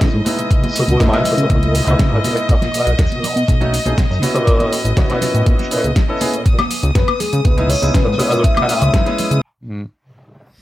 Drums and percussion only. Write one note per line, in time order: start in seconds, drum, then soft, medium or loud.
0.01 kick loud
0.01 snare loud
0.01 closed hi-hat medium
0.01 shaker soft
0.26 open hi-hat medium
0.26 high conga medium
0.26 shaker medium
0.39 closed hi-hat medium
0.39 shaker soft
0.51 kick loud
0.51 closed hi-hat medium
0.51 shaker soft
0.63 closed hi-hat soft
0.63 high conga loud
0.63 low conga medium
0.76 open hi-hat loud
0.76 shaker medium
0.89 closed hi-hat medium
0.89 shaker soft
1.00 kick loud
1.00 snare loud
1.00 closed hi-hat medium
1.00 shaker soft
1.13 snare soft
1.13 closed hi-hat soft
1.13 high conga medium
1.24 open hi-hat loud
1.24 low conga medium
1.24 shaker medium
1.38 closed hi-hat soft
1.38 shaker soft
1.50 kick loud
1.50 closed hi-hat medium
1.50 high conga medium
1.50 shaker soft
1.63 closed hi-hat soft
1.63 low conga medium
1.75 open hi-hat loud
1.75 shaker medium
1.87 closed hi-hat soft
1.87 high conga medium
1.87 shaker soft
1.99 kick loud
1.99 snare loud
1.99 closed hi-hat medium
1.99 shaker soft
2.24 open hi-hat loud
2.24 high conga medium
2.24 shaker medium
2.37 closed hi-hat soft
2.37 shaker soft
2.49 kick loud
2.49 closed hi-hat medium
2.49 shaker soft
2.62 snare soft
2.62 closed hi-hat soft
2.62 high conga medium
2.62 low conga medium
2.74 open hi-hat loud
2.74 shaker medium
2.87 closed hi-hat medium
2.87 shaker soft
2.99 kick loud
2.99 snare loud
2.99 closed hi-hat medium
2.99 shaker soft
3.12 closed hi-hat soft
3.12 high conga medium
3.23 open hi-hat loud
3.23 low conga medium
3.23 shaker medium
3.37 closed hi-hat soft
3.37 shaker soft
3.48 kick loud
3.48 closed hi-hat medium
3.48 high conga medium
3.48 shaker soft
3.61 closed hi-hat soft
3.61 low conga medium
3.74 open hi-hat loud
3.74 shaker medium
3.86 closed hi-hat soft
3.86 high conga medium
3.86 shaker soft
3.98 kick loud
3.98 snare loud
3.98 closed hi-hat medium
3.98 shaker soft
4.22 open hi-hat loud
4.22 high conga medium
4.22 shaker medium
4.36 closed hi-hat soft
4.36 shaker soft
4.47 kick loud
4.47 closed hi-hat medium
4.47 shaker soft
4.60 closed hi-hat soft
4.60 high conga medium
4.60 low conga medium
4.73 open hi-hat loud
4.73 shaker medium
4.85 closed hi-hat soft
4.85 shaker soft
4.97 kick loud
4.97 snare loud
4.97 closed hi-hat medium
4.97 shaker soft
5.10 snare soft
5.10 closed hi-hat soft
5.10 high conga medium
5.22 open hi-hat loud
5.22 low conga medium
5.22 shaker medium
5.35 closed hi-hat soft
5.35 shaker soft
5.46 kick loud
5.46 closed hi-hat medium
5.46 high conga medium
5.46 shaker soft
5.59 closed hi-hat soft
5.59 low conga medium
5.71 open hi-hat loud
5.71 shaker medium
5.84 closed hi-hat soft
5.84 high conga medium
5.84 shaker soft
5.96 kick loud
5.96 snare loud
5.96 closed hi-hat medium
5.96 shaker soft
6.21 open hi-hat loud
6.21 high conga loud
6.21 shaker medium
6.34 closed hi-hat soft
6.34 shaker soft
6.46 kick loud
6.46 closed hi-hat medium
6.46 shaker soft
6.58 snare soft
6.58 closed hi-hat soft
6.58 high conga medium
6.58 low conga medium
6.58 high woodblock medium
6.71 open hi-hat loud
6.71 shaker medium
6.83 closed hi-hat soft
6.83 shaker soft
6.95 kick loud
6.95 snare loud
6.95 closed hi-hat medium
6.95 shaker soft
7.08 closed hi-hat soft
7.08 high conga medium
7.08 high woodblock medium
7.20 open hi-hat loud
7.20 low conga medium
7.20 shaker medium
7.33 closed hi-hat soft
7.33 shaker soft
7.45 kick loud
7.45 closed hi-hat medium
7.45 high conga medium
7.45 shaker soft
7.58 closed hi-hat soft
7.58 low conga medium
7.70 open hi-hat loud
7.70 shaker medium
7.82 closed hi-hat soft
7.82 high conga medium
7.82 shaker soft
7.94 kick loud
7.94 snare loud
7.94 closed hi-hat medium
7.94 shaker soft
8.19 open hi-hat loud
8.19 high conga medium
8.19 shaker medium
8.32 closed hi-hat soft
8.32 shaker soft
8.44 kick loud
8.44 closed hi-hat medium
8.44 shaker soft
8.57 closed hi-hat soft
8.57 high conga medium
8.57 low conga medium
8.57 high woodblock medium
8.69 open hi-hat loud
8.69 shaker medium
8.82 closed hi-hat soft
8.82 shaker soft
8.94 kick loud
8.94 snare loud
8.94 closed hi-hat medium
8.94 shaker soft
9.06 snare soft
9.06 closed hi-hat soft
9.06 high conga medium
9.18 open hi-hat loud
9.18 low conga medium
9.18 shaker medium
9.31 closed hi-hat medium
9.31 shaker soft